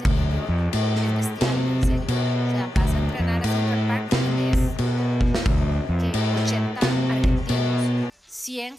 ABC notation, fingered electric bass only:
X:1
M:4/4
L:1/8
Q:"Swing" 1/4=89
K:Ddor
V:1 name="Fingered electric bass" clef=bass
D,, F,, A,,2 C,2 B,,2 | D,, F,, A,,2 C,2 B,,2 | D,, F,, A,,2 C,2 B,,2 |]